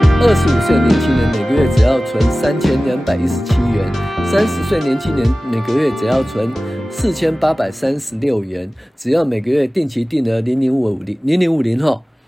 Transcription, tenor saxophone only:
X:1
M:4/4
L:1/8
Q:"Swing 16ths" 1/4=69
K:Gm
V:1 name="Tenor saxophone"
G F E C4 z | z G2 F D3 C- | C3 z4 z |]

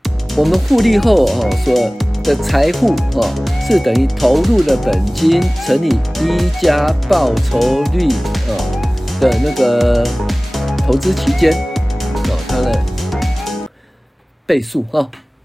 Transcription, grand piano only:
X:1
M:4/4
L:1/16
Q:"Swing 16ths" 1/4=123
K:G#m
V:1 name="Grand piano"
[G,DGBf]3 [G,DGBa] z2 [F,DGBf] z [F,DFAf] z2 [F,DFAf]3 [G,DGBg]2 | [G,DGBf]3 [G,DGBa] z2 [C,CGBe] z [C,CGBe] z2 [C,CGBe]3 [CGBf]2 | [G,DGBf]3 [G,DGBa] z2 [F,DGBf] z [F,DFAf] z2 [F,DFAf]3 [G,DGBg]2 | [G,DGBf]3 [G,DGBa] z2 [C,CGBe] z [C,CGBe] z [C,CGBe] [C,CGBe] z [C,CGBg]3 |
[G,DGBf]3 [G,DGBa] z2 [F,DGBf] z [F,DFAf] z2 [F,DFAf]3 [G,DGBg]2 | [G,DGBf]3 [G,DGBa] z2 [C,CGBe] z [C,CGBe] z2 [C,CGBe]3 [CGBf]2 | [G,DGBf]3 [G,DGBa] z2 [F,DGBf] z [F,DFAf] z2 [F,DFAf]3 [G,DGBg]2 |]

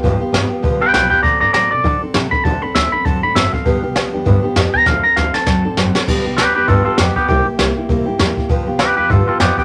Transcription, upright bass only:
X:1
M:4/4
L:1/8
Q:"Swing" 1/4=198
K:Gmix
V:1 name="Upright bass" clef=bass
G,,, z G,,, z B,,, D,, B,,, z | D,, G,, A,, B,, D, z C, z | D,, z D,, z ^F,, A,, ^F,,, z | G,,, C,, D,, E,, G,, z F,, z |
D,, z D,, z ^F,, A,, ^F,,, z | G,,, C,, D,, E,, G,, z F,, z | C,, z C,, z E,, G,, E,, z | G,,, C,, D,, E,, G,, z F,, z |]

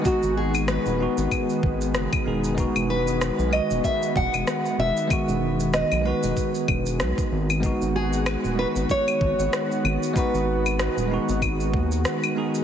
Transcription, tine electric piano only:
X:1
M:4/4
L:1/8
Q:"Swing 16ths" 1/4=95
K:G#phr
V:1 name="Tine electric piano"
[G,B,DF]3 [G,B,DF]4 [G,B,DG] | [G,B,DF]3 [D,G,B,F]4- [D,G,B,F] | [D,G,B,F]3 [G,B,DF]4- [G,B,DF] | [G,B,DF]3 [G,B,DF]4- [G,B,DF] |
[G,B,DF]3 [G,B,DF]4 [G,B,DG] |]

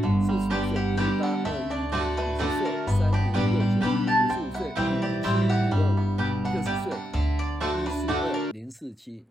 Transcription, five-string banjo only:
X:1
M:3/4
L:1/8
Q:"Swing" 1/4=127
K:G
V:1 name="Five-string banjo"
D, G, D G G, D | A, D D A, D D | B, D G, G G, G | C E G, G G, G |
G, B, G, D G, D | D,2 D D A, D |]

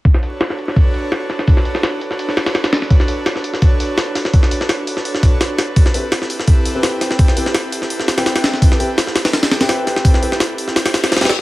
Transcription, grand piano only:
X:1
M:4/4
L:1/16
Q:1/4=168
K:Bphr
V:1 name="Grand piano"
z16 | z16 | z16 | z16 |
z2 [CEGB] z8 [CEGB]4- [CEGB]- | [CEGB]2 [CEGB] z8 [CEGB]4- [CEGB]- | [CEGB]2 [CEGB] z8 [CEGB]4- [CEGB]- | [CEGB]2 [CEGB] z8 z2 [CEGB] z2 |]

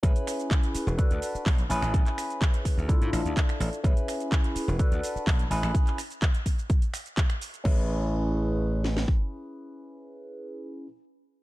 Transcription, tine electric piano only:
X:1
M:4/4
L:1/8
Q:1/4=126
K:A
V:1 name="Tine electric piano"
[CEGB]4 [DFAB]3 [CEGB]- | [CEGB]4 [DE=FA]4 | [CEGB]4 [DFAB]3 [CEGB]- | [CEGB] z6 z |
[CEGB]8- | [CEGB]8 |]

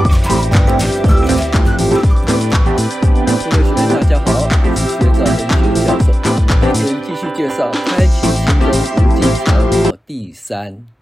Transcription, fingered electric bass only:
X:1
M:4/4
L:1/8
Q:1/4=121
K:Ddor
V:1 name="Fingered electric bass" clef=bass
D,, A,,, D,, A,,, D,, A,,, D,, A,,, | A,,, A,, A,,, A,, A,,, A,, A,,, A,, | D,, A,,, D,, A,,, D,, A,,, D,, A,,, | A,,, A,, A,,, A,, z4 |
D,, A,,, D,, A,,, D,, A,,, D,, A,,, |]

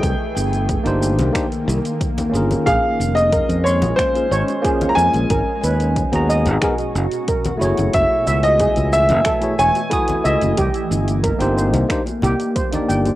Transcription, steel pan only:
X:1
M:4/4
L:1/16
Q:1/4=91
K:Cphr
V:1 name="Steel pan"
z16 | A2 z2 B z c'2 z2 d z A2 z2 | B z _c2 z2 e z A2 z2 B z d2 | z2 _f z A2 z2 =A z d2 z2 f z |
G2 z2 B z c2 z2 G2 c2 g2 |]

